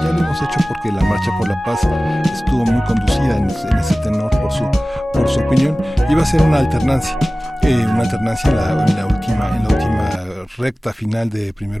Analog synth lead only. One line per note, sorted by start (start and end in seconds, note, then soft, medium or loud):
0.00 0.20 F#5 loud
0.20 0.98 G#5 loud
1.02 1.40 A#5 loud
1.42 2.69 G#5 loud
2.67 3.11 F#5 loud
3.09 3.44 G#5 loud
3.43 3.51 F#5 medium
3.50 3.92 F5 loud
3.90 4.73 D#5 loud
4.73 5.94 C#5 loud
5.98 6.82 G#5 loud
6.81 9.71 F#5 loud
9.72 10.15 G#5 loud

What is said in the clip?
Ya lo hemos hecho porque la Marcha por la Paz estuvo muy conducida en, ese- en ese tenor por su, por su opinión. Va a ser una alternancia eh, una alternancia en la, en la última en la última recta final de primer